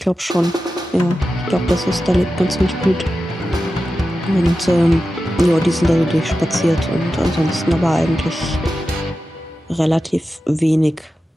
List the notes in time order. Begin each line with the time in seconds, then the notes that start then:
0.30 snare
0.43 snare
0.54 snare
0.65 snare
0.76 snare
1.00 mid tom
1.11 mid tom
1.20 B1 B2 F#3 B3 D4 F#4, kick, floor tom
1.42 B3 D4 F#4
1.48 A4
1.56 B1, floor tom
1.67 F#3 B3 D4 F#4 B4, kick, snare
1.88 A1 B3 D4 F#4, floor tom, mid tom
2.13 E2 F#3 D5, kick, floor tom
2.36 B3 D4 F#4 D5, floor tom
2.48 D2
2.59 B2 F#3 B3 D4 F#4, kick, mid tom
2.81 E2 B3 E4 B4, floor tom, mid tom
2.85 E3 G3
3.04 E2 E3 G3 B3 E4 A4, kick, floor tom
3.29 G3 B3 E4, floor tom
3.40 G2, floor tom
3.51 E3 G3 B3 G4, kick, snare, floor tom
3.56 E4
3.65 mid tom
3.75 B1 G3 B3 E4, floor tom, mid tom
3.98 E3, kick, floor tom
4.21 G3 B3 E4, floor tom
4.32 E2
4.44 E3 G3 B3 E4 F#4, kick, snare, mid tom
4.67 E2 B3, floor tom, mid tom
4.81 floor tom
4.91 G2 D3 G3 B3 D4 G4 D5 B5 D6, kick, floor tom
5.14 G3 B3 D4 A4
5.25 G2, floor tom
5.37 D3 G3 B3 D4 B4, kick, snare
5.60 E2 B3 D4, floor tom, mid tom
5.65 G3
5.84 B2 G3 D5, kick, floor tom
6.06 B3 D4 D5, floor tom
6.10 G3
6.18 B2
6.29 G2 D3 G3 B3 G4 E5, kick, mid tom
6.33 D4
6.53 G2 D4 D5, floor tom, mid tom
6.77 C2 C3 G3 C4 D#4 C6, kick, floor tom
7.00 G3 C4 D#4 C5, floor tom
7.12 D#2, floor tom
7.24 C3 G3 C4 D#4 G4, kick, snare, floor tom
7.37 mid tom
7.48 G2 C4 D#4, floor tom, mid tom
7.52 G3
7.71 C3 C4, kick, floor tom
7.95 G3 C4 D#4, floor tom
8.06 C2
8.17 C3 G3 C4 D#4 D5, kick
8.41 G#1 G4, mid tom
8.54 kick
8.64 G1 G2 D3 G3 B3 D4 G4 B4 G5, kick, snare
8.87 G1 G2 D3 G3 B3 D4 G4 B4, kick, crash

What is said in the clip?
glaube schon. Ja, ich glaube, das ist, da lebt man ziemlich gut. Und ähm, ja, die sind da so durchspaziert und ansonsten aber eigentlich relativ wenig.